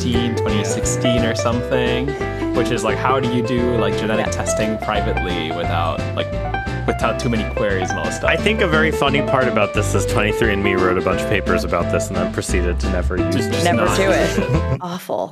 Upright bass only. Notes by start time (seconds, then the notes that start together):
Already playing: F2
0.14 G2
0.48 A2
0.83 B2
1.17 G2
1.51 C2
2.20 G1
2.88 A1
3.57 E1
4.26 F1
4.60 C2
4.95 B1
5.29 A1
5.63 G1
5.98 G1
6.32 A1
6.66 B1
7.01 C2
7.69 G1
8.38 D2
9.06 A1
9.75 G1
10.43 D2
11.12 C2
11.80 G1
12.49 C2
13.17 G2
13.85 A1
14.54 E2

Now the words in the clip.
2016 yeah, yeah. or something, which is like, how do you do like genetic yeah. testing privately without like without too many queries and all this stuff. I think a very funny part about this is 23andMe wrote a bunch of papers about this and then proceeded to never use it. Never do it. Awful.